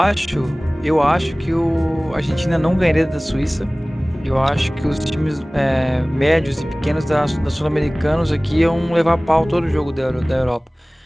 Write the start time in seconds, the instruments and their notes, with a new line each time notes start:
Already playing: string section C3 G3 A3 F4, grand piano A3 C4 D4 F4
0.04 kick, snare, cabasa
0.19 cabasa
0.32 fingered electric bass D2, high bongo, low conga
0.47 cabasa
0.56 fingered electric bass F1, string section D#3, grand piano G3 A#3, kick
0.61 string section A#3, grand piano C4 D#4, cabasa
0.76 cabasa
1.03 fingered electric bass D#2, high bongo, cabasa
1.17 nylon-string guitar G4, kick, snare, cabasa
1.31 fingered electric bass F1, cabasa
1.45 low conga
1.60 cabasa
1.73 nylon-string guitar A#4, kick, cabasa
1.88 fingered electric bass C2, high bongo, cabasa
2.16 fingered electric bass C2, cabasa
2.28 grand piano G3 A#3 C4 F4, nylon-string guitar C5, kick, snare, cabasa
2.45 low conga, cabasa
2.56 grand piano G3 A#3 C4 D#4, high bongo
2.73 fingered electric bass F1, low conga, cabasa
2.83 fingered electric bass A#1, grand piano G#3 C4, kick, cabasa
2.87 string section C3 G#3 A#3 D#4, grand piano D#4 F4, nylon-string guitar D#5
3.01 cabasa
3.29 fingered electric bass G#1, high bongo, cabasa
3.43 kick, snare, cabasa
3.57 fingered electric bass A#1, cabasa
3.71 low conga
3.85 cabasa
3.99 kick, low conga, cabasa
4.14 high bongo, cabasa
4.28 fingered electric bass F1
4.42 cabasa
4.54 fingered electric bass A#1, grand piano G#3 C4 D#4 G4, kick, snare, cabasa
4.71 cabasa
4.83 fingered electric bass F1, grand piano G#3 C4 D#4 F4, nylon-string guitar D#4, high bongo, low conga
4.99 cabasa
5.10 fingered electric bass D#2, string section C#3 F3 G#3 D#4, grand piano G#3 A#3, kick, cabasa
5.14 grand piano C#4 F4, nylon-string guitar F4
5.27 cabasa
5.55 fingered electric bass C#2, high bongo, cabasa
5.69 nylon-string guitar A#4, kick, snare, cabasa
5.83 fingered electric bass D#2, cabasa
5.97 low conga
6.12 nylon-string guitar G#4, cabasa
6.25 kick, cabasa
6.29 nylon-string guitar C#5
6.40 fingered electric bass A#1, high bongo, cabasa
6.58 nylon-string guitar A#4
6.68 fingered electric bass A#1, cabasa
6.81 grand piano G#3 A#3 C#4 G4, kick, snare, cabasa
6.97 low conga, cabasa
7.09 grand piano G#3 A#3 C#4 F4, high bongo
7.14 nylon-string guitar A4
7.25 fingered electric bass D#2, low conga, cabasa
7.35 fingered electric bass G1, grand piano A3 C4, kick, cabasa
7.40 string section C3 G3 A3 F4, grand piano D4 F4
7.54 cabasa
7.71 nylon-string guitar G4
7.81 fingered electric bass F1, high bongo, cabasa
7.95 kick, snare, cabasa
8.10 fingered electric bass G1, cabasa
8.24 nylon-string guitar F4, low conga
8.39 cabasa
8.49 grand piano G#3 A#3, string section G#3 A#3, kick, low conga, cabasa
8.53 string section E3, nylon-string guitar E4, grand piano E4 D#5
8.66 high bongo, cabasa
8.96 cabasa
9.09 kick, snare, cabasa
9.24 snare, cabasa
9.37 fingered electric bass C2, nylon-string guitar G#4, high bongo, low conga
9.52 cabasa
9.63 fingered electric bass F1, grand piano G#3 C4, kick, cabasa
9.67 grand piano D#4 G4, nylon-string guitar G4
9.81 high bongo, cabasa
10.09 fingered electric bass D#2, cabasa
10.22 nylon-string guitar F4, kick, snare, cabasa
10.37 fingered electric bass F1, cabasa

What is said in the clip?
acho, eu acho que o a Argentina não ganharia da Suíça. Eu acho que os times é, médios e pequenos da, da Sul-Americanos aqui iam levar pau todo o jogo da, da Europa.